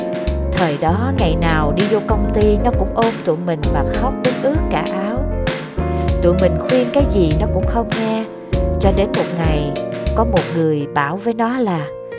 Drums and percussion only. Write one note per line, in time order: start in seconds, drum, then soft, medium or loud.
0.13 snare soft
0.27 closed hi-hat medium
0.58 snare loud
0.58 clap medium
0.58 closed hi-hat medium
1.18 kick loud
1.18 closed hi-hat loud
1.49 closed hi-hat medium
1.80 snare loud
1.80 clap medium
1.80 closed hi-hat medium
2.10 kick medium
2.41 kick medium
2.41 closed hi-hat medium
2.73 kick medium
3.02 snare loud
3.02 clap medium
3.02 closed hi-hat medium
3.63 kick loud
3.63 closed hi-hat loud
3.94 closed hi-hat medium
4.25 snare loud
4.25 clap medium
4.25 closed hi-hat medium
4.55 kick medium
4.86 closed hi-hat medium
5.47 snare loud
5.47 clap medium
5.47 closed hi-hat medium
6.08 kick loud
6.08 closed hi-hat loud
6.39 closed hi-hat medium
6.69 snare loud
6.69 clap medium
6.69 closed hi-hat medium
7.00 kick medium
7.31 kick medium
7.31 closed hi-hat medium
7.63 kick medium
7.92 snare loud
7.92 clap medium
7.92 closed hi-hat medium
8.53 kick loud
8.53 closed hi-hat loud
8.83 kick medium
8.83 snare soft
9.14 snare loud
9.14 clap medium
9.14 closed hi-hat medium
9.44 kick medium
9.76 closed hi-hat medium
9.92 snare soft
10.07 closed hi-hat medium
10.37 snare loud
10.37 clap medium
10.37 closed hi-hat medium